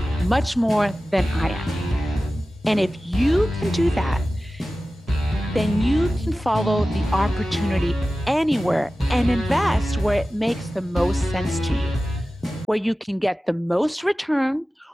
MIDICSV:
0, 0, Header, 1, 4, 480
1, 0, Start_track
1, 0, Tempo, 489396
1, 1154, Time_signature, 4, 2, 24, 8
1, 12408, End_track
2, 0, Start_track
2, 0, Title_t, "Distorted electric guitar"
2, 0, Program_c, 0, 30
2, 0, Note_on_c, 0, 38, 91
2, 0, Note_on_c, 0, 50, 87
2, 187, Note_off_c, 0, 38, 0
2, 195, Note_off_c, 0, 50, 0
2, 199, Note_on_c, 0, 38, 73
2, 389, Note_off_c, 0, 38, 0
2, 1153, Note_on_c, 0, 38, 90
2, 1162, Note_on_c, 0, 50, 109
2, 1386, Note_off_c, 0, 38, 0
2, 1391, Note_off_c, 0, 50, 0
2, 1409, Note_on_c, 0, 43, 85
2, 1416, Note_on_c, 0, 55, 95
2, 1634, Note_off_c, 0, 43, 0
2, 1637, Note_off_c, 0, 55, 0
2, 1639, Note_on_c, 0, 41, 99
2, 1647, Note_on_c, 0, 53, 109
2, 1868, Note_off_c, 0, 41, 0
2, 1873, Note_off_c, 0, 53, 0
2, 1884, Note_on_c, 0, 50, 85
2, 1886, Note_on_c, 0, 38, 87
2, 2108, Note_off_c, 0, 38, 0
2, 2111, Note_off_c, 0, 50, 0
2, 2120, Note_on_c, 0, 38, 79
2, 2308, Note_off_c, 0, 38, 0
2, 3075, Note_on_c, 0, 38, 95
2, 3084, Note_on_c, 0, 50, 112
2, 3302, Note_off_c, 0, 38, 0
2, 3306, Note_on_c, 0, 43, 84
2, 3309, Note_off_c, 0, 50, 0
2, 3313, Note_on_c, 0, 55, 92
2, 3541, Note_off_c, 0, 43, 0
2, 3544, Note_off_c, 0, 55, 0
2, 3553, Note_on_c, 0, 41, 104
2, 3559, Note_on_c, 0, 53, 108
2, 3784, Note_off_c, 0, 41, 0
2, 3787, Note_off_c, 0, 53, 0
2, 3797, Note_on_c, 0, 38, 80
2, 3801, Note_on_c, 0, 50, 92
2, 4019, Note_off_c, 0, 38, 0
2, 4028, Note_off_c, 0, 50, 0
2, 4031, Note_on_c, 0, 38, 68
2, 4222, Note_off_c, 0, 38, 0
2, 4984, Note_on_c, 0, 38, 94
2, 4995, Note_on_c, 0, 50, 113
2, 5218, Note_off_c, 0, 38, 0
2, 5222, Note_on_c, 0, 43, 86
2, 5225, Note_off_c, 0, 50, 0
2, 5230, Note_on_c, 0, 55, 104
2, 5452, Note_off_c, 0, 43, 0
2, 5456, Note_on_c, 0, 41, 99
2, 5458, Note_off_c, 0, 55, 0
2, 5462, Note_on_c, 0, 53, 110
2, 5696, Note_off_c, 0, 41, 0
2, 5699, Note_off_c, 0, 53, 0
2, 5707, Note_on_c, 0, 38, 83
2, 5716, Note_on_c, 0, 50, 94
2, 5931, Note_off_c, 0, 38, 0
2, 5943, Note_on_c, 0, 38, 72
2, 5946, Note_off_c, 0, 50, 0
2, 6139, Note_off_c, 0, 38, 0
2, 6427, Note_on_c, 0, 45, 90
2, 6429, Note_on_c, 0, 57, 94
2, 6661, Note_off_c, 0, 45, 0
2, 6663, Note_off_c, 0, 57, 0
2, 6666, Note_on_c, 0, 38, 85
2, 6677, Note_on_c, 0, 50, 91
2, 6901, Note_off_c, 0, 38, 0
2, 6907, Note_off_c, 0, 50, 0
2, 6913, Note_on_c, 0, 49, 93
2, 6924, Note_on_c, 0, 61, 103
2, 7145, Note_off_c, 0, 49, 0
2, 7150, Note_off_c, 0, 61, 0
2, 7150, Note_on_c, 0, 54, 80
2, 7161, Note_on_c, 0, 66, 96
2, 7383, Note_off_c, 0, 54, 0
2, 7389, Note_off_c, 0, 66, 0
2, 7394, Note_on_c, 0, 52, 103
2, 7399, Note_on_c, 0, 64, 97
2, 7626, Note_off_c, 0, 52, 0
2, 7628, Note_off_c, 0, 64, 0
2, 7631, Note_on_c, 0, 49, 85
2, 7636, Note_on_c, 0, 61, 92
2, 7859, Note_off_c, 0, 49, 0
2, 7867, Note_off_c, 0, 61, 0
2, 7871, Note_on_c, 0, 49, 73
2, 8064, Note_off_c, 0, 49, 0
2, 8831, Note_on_c, 0, 49, 103
2, 8843, Note_on_c, 0, 61, 108
2, 9065, Note_off_c, 0, 49, 0
2, 9071, Note_off_c, 0, 61, 0
2, 9077, Note_on_c, 0, 54, 82
2, 9084, Note_on_c, 0, 66, 96
2, 9308, Note_off_c, 0, 54, 0
2, 9312, Note_off_c, 0, 66, 0
2, 9320, Note_on_c, 0, 52, 97
2, 9329, Note_on_c, 0, 64, 113
2, 9546, Note_off_c, 0, 52, 0
2, 9550, Note_on_c, 0, 49, 80
2, 9554, Note_off_c, 0, 64, 0
2, 9559, Note_on_c, 0, 61, 92
2, 9785, Note_off_c, 0, 49, 0
2, 9790, Note_off_c, 0, 61, 0
2, 9796, Note_on_c, 0, 49, 79
2, 9987, Note_off_c, 0, 49, 0
2, 10745, Note_on_c, 0, 49, 98
2, 10751, Note_on_c, 0, 61, 106
2, 10983, Note_off_c, 0, 49, 0
2, 10986, Note_off_c, 0, 61, 0
2, 10999, Note_on_c, 0, 54, 80
2, 11006, Note_on_c, 0, 66, 88
2, 11229, Note_off_c, 0, 54, 0
2, 11232, Note_off_c, 0, 66, 0
2, 11233, Note_on_c, 0, 52, 101
2, 11236, Note_on_c, 0, 64, 102
2, 11467, Note_off_c, 0, 52, 0
2, 11468, Note_off_c, 0, 64, 0
2, 11473, Note_on_c, 0, 49, 82
2, 11482, Note_on_c, 0, 61, 86
2, 11707, Note_off_c, 0, 49, 0
2, 11711, Note_off_c, 0, 61, 0
2, 11717, Note_on_c, 0, 49, 72
2, 11908, Note_off_c, 0, 49, 0
2, 12408, End_track
3, 0, Start_track
3, 0, Title_t, "Picked electric bass"
3, 0, Program_c, 1, 34
3, 0, Note_on_c, 1, 26, 102
3, 172, Note_off_c, 1, 26, 0
3, 192, Note_on_c, 1, 26, 82
3, 417, Note_off_c, 1, 26, 0
3, 1151, Note_on_c, 1, 26, 90
3, 1375, Note_off_c, 1, 26, 0
3, 1391, Note_on_c, 1, 31, 98
3, 1615, Note_off_c, 1, 31, 0
3, 1642, Note_on_c, 1, 29, 89
3, 1861, Note_off_c, 1, 29, 0
3, 1868, Note_on_c, 1, 26, 90
3, 2093, Note_off_c, 1, 26, 0
3, 2107, Note_on_c, 1, 26, 77
3, 2332, Note_off_c, 1, 26, 0
3, 3069, Note_on_c, 1, 26, 97
3, 3293, Note_off_c, 1, 26, 0
3, 3314, Note_on_c, 1, 31, 96
3, 3535, Note_off_c, 1, 31, 0
3, 3561, Note_on_c, 1, 29, 98
3, 3779, Note_off_c, 1, 29, 0
3, 3794, Note_on_c, 1, 26, 100
3, 4015, Note_off_c, 1, 26, 0
3, 4027, Note_on_c, 1, 26, 74
3, 4252, Note_off_c, 1, 26, 0
3, 4981, Note_on_c, 1, 26, 97
3, 5208, Note_off_c, 1, 26, 0
3, 5214, Note_on_c, 1, 31, 101
3, 5440, Note_off_c, 1, 31, 0
3, 5446, Note_on_c, 1, 29, 96
3, 5680, Note_off_c, 1, 29, 0
3, 5693, Note_on_c, 1, 26, 96
3, 5924, Note_off_c, 1, 26, 0
3, 5933, Note_on_c, 1, 26, 79
3, 6164, Note_off_c, 1, 26, 0
3, 6411, Note_on_c, 1, 33, 97
3, 6643, Note_off_c, 1, 33, 0
3, 6657, Note_on_c, 1, 26, 84
3, 6887, Note_off_c, 1, 26, 0
3, 6898, Note_on_c, 1, 37, 93
3, 7127, Note_off_c, 1, 37, 0
3, 7135, Note_on_c, 1, 42, 92
3, 7358, Note_off_c, 1, 42, 0
3, 7364, Note_on_c, 1, 40, 95
3, 7600, Note_off_c, 1, 40, 0
3, 7622, Note_on_c, 1, 37, 90
3, 7850, Note_off_c, 1, 37, 0
3, 7866, Note_on_c, 1, 37, 77
3, 8092, Note_off_c, 1, 37, 0
3, 8827, Note_on_c, 1, 37, 88
3, 9053, Note_off_c, 1, 37, 0
3, 9067, Note_on_c, 1, 42, 88
3, 9293, Note_off_c, 1, 42, 0
3, 9306, Note_on_c, 1, 40, 98
3, 9533, Note_off_c, 1, 40, 0
3, 9556, Note_on_c, 1, 37, 88
3, 9778, Note_off_c, 1, 37, 0
3, 9788, Note_on_c, 1, 37, 82
3, 10014, Note_off_c, 1, 37, 0
3, 10752, Note_on_c, 1, 37, 93
3, 10977, Note_off_c, 1, 37, 0
3, 10988, Note_on_c, 1, 42, 91
3, 11214, Note_off_c, 1, 42, 0
3, 11231, Note_on_c, 1, 40, 93
3, 11456, Note_off_c, 1, 40, 0
3, 11468, Note_on_c, 1, 37, 93
3, 11695, Note_off_c, 1, 37, 0
3, 11711, Note_on_c, 1, 37, 78
3, 11936, Note_off_c, 1, 37, 0
3, 12408, End_track
4, 0, Start_track
4, 0, Title_t, "Drums"
4, 191, Note_on_c, 9, 36, 88
4, 193, Note_on_c, 9, 46, 62
4, 289, Note_off_c, 9, 36, 0
4, 291, Note_off_c, 9, 46, 0
4, 671, Note_on_c, 9, 46, 58
4, 672, Note_on_c, 9, 38, 109
4, 769, Note_off_c, 9, 46, 0
4, 770, Note_off_c, 9, 38, 0
4, 1156, Note_on_c, 9, 36, 105
4, 1159, Note_on_c, 9, 46, 64
4, 1254, Note_off_c, 9, 36, 0
4, 1257, Note_off_c, 9, 46, 0
4, 1395, Note_on_c, 9, 36, 104
4, 1493, Note_off_c, 9, 36, 0
4, 1634, Note_on_c, 9, 46, 58
4, 1635, Note_on_c, 9, 38, 115
4, 1732, Note_off_c, 9, 46, 0
4, 1733, Note_off_c, 9, 38, 0
4, 1875, Note_on_c, 9, 36, 112
4, 1974, Note_off_c, 9, 36, 0
4, 2116, Note_on_c, 9, 36, 82
4, 2120, Note_on_c, 9, 46, 53
4, 2214, Note_off_c, 9, 36, 0
4, 2218, Note_off_c, 9, 46, 0
4, 2593, Note_on_c, 9, 46, 47
4, 2594, Note_on_c, 9, 38, 97
4, 2692, Note_off_c, 9, 38, 0
4, 2692, Note_off_c, 9, 46, 0
4, 3069, Note_on_c, 9, 46, 56
4, 3073, Note_on_c, 9, 36, 105
4, 3167, Note_off_c, 9, 46, 0
4, 3172, Note_off_c, 9, 36, 0
4, 3315, Note_on_c, 9, 36, 101
4, 3318, Note_on_c, 9, 38, 32
4, 3413, Note_off_c, 9, 36, 0
4, 3416, Note_off_c, 9, 38, 0
4, 3559, Note_on_c, 9, 46, 54
4, 3560, Note_on_c, 9, 38, 108
4, 3658, Note_off_c, 9, 38, 0
4, 3658, Note_off_c, 9, 46, 0
4, 3795, Note_on_c, 9, 36, 102
4, 3893, Note_off_c, 9, 36, 0
4, 4034, Note_on_c, 9, 36, 96
4, 4040, Note_on_c, 9, 46, 57
4, 4133, Note_off_c, 9, 36, 0
4, 4138, Note_off_c, 9, 46, 0
4, 4509, Note_on_c, 9, 46, 52
4, 4510, Note_on_c, 9, 38, 96
4, 4608, Note_off_c, 9, 38, 0
4, 4608, Note_off_c, 9, 46, 0
4, 4987, Note_on_c, 9, 36, 104
4, 4990, Note_on_c, 9, 46, 56
4, 5085, Note_off_c, 9, 36, 0
4, 5088, Note_off_c, 9, 46, 0
4, 5223, Note_on_c, 9, 36, 101
4, 5321, Note_off_c, 9, 36, 0
4, 5466, Note_on_c, 9, 46, 57
4, 5467, Note_on_c, 9, 38, 112
4, 5564, Note_off_c, 9, 46, 0
4, 5565, Note_off_c, 9, 38, 0
4, 5699, Note_on_c, 9, 36, 99
4, 5797, Note_off_c, 9, 36, 0
4, 5935, Note_on_c, 9, 46, 58
4, 5937, Note_on_c, 9, 36, 97
4, 6033, Note_off_c, 9, 46, 0
4, 6035, Note_off_c, 9, 36, 0
4, 6416, Note_on_c, 9, 38, 60
4, 6514, Note_off_c, 9, 38, 0
4, 6658, Note_on_c, 9, 45, 90
4, 6756, Note_off_c, 9, 45, 0
4, 6772, Note_on_c, 9, 38, 88
4, 6870, Note_off_c, 9, 38, 0
4, 6900, Note_on_c, 9, 36, 108
4, 6903, Note_on_c, 9, 46, 61
4, 6903, Note_on_c, 9, 49, 92
4, 6998, Note_off_c, 9, 36, 0
4, 7001, Note_off_c, 9, 46, 0
4, 7001, Note_off_c, 9, 49, 0
4, 7141, Note_on_c, 9, 36, 94
4, 7239, Note_off_c, 9, 36, 0
4, 7380, Note_on_c, 9, 46, 56
4, 7381, Note_on_c, 9, 38, 101
4, 7478, Note_off_c, 9, 46, 0
4, 7479, Note_off_c, 9, 38, 0
4, 7625, Note_on_c, 9, 36, 111
4, 7723, Note_off_c, 9, 36, 0
4, 7867, Note_on_c, 9, 36, 91
4, 7869, Note_on_c, 9, 46, 54
4, 7965, Note_off_c, 9, 36, 0
4, 7967, Note_off_c, 9, 46, 0
4, 8349, Note_on_c, 9, 46, 53
4, 8350, Note_on_c, 9, 38, 115
4, 8447, Note_off_c, 9, 46, 0
4, 8448, Note_off_c, 9, 38, 0
4, 8831, Note_on_c, 9, 46, 60
4, 8833, Note_on_c, 9, 36, 107
4, 8929, Note_off_c, 9, 46, 0
4, 8931, Note_off_c, 9, 36, 0
4, 9070, Note_on_c, 9, 38, 32
4, 9071, Note_on_c, 9, 36, 100
4, 9168, Note_off_c, 9, 38, 0
4, 9169, Note_off_c, 9, 36, 0
4, 9315, Note_on_c, 9, 46, 61
4, 9316, Note_on_c, 9, 38, 101
4, 9413, Note_off_c, 9, 46, 0
4, 9414, Note_off_c, 9, 38, 0
4, 9554, Note_on_c, 9, 36, 105
4, 9653, Note_off_c, 9, 36, 0
4, 9796, Note_on_c, 9, 36, 89
4, 9801, Note_on_c, 9, 46, 58
4, 9894, Note_off_c, 9, 36, 0
4, 9899, Note_off_c, 9, 46, 0
4, 10269, Note_on_c, 9, 46, 53
4, 10270, Note_on_c, 9, 38, 103
4, 10367, Note_off_c, 9, 46, 0
4, 10368, Note_off_c, 9, 38, 0
4, 10751, Note_on_c, 9, 46, 53
4, 10755, Note_on_c, 9, 36, 100
4, 10849, Note_off_c, 9, 46, 0
4, 10853, Note_off_c, 9, 36, 0
4, 10994, Note_on_c, 9, 36, 102
4, 11092, Note_off_c, 9, 36, 0
4, 11226, Note_on_c, 9, 46, 54
4, 11227, Note_on_c, 9, 38, 110
4, 11325, Note_off_c, 9, 46, 0
4, 11326, Note_off_c, 9, 38, 0
4, 11475, Note_on_c, 9, 36, 102
4, 11573, Note_off_c, 9, 36, 0
4, 11715, Note_on_c, 9, 36, 89
4, 11718, Note_on_c, 9, 46, 54
4, 11813, Note_off_c, 9, 36, 0
4, 11816, Note_off_c, 9, 46, 0
4, 12193, Note_on_c, 9, 46, 52
4, 12194, Note_on_c, 9, 38, 114
4, 12291, Note_off_c, 9, 46, 0
4, 12292, Note_off_c, 9, 38, 0
4, 12408, End_track
0, 0, End_of_file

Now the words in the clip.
much more than I am. And if you can do that, then you can follow the opportunity anywhere and invest where it makes the most sense to you, where you can get the most return,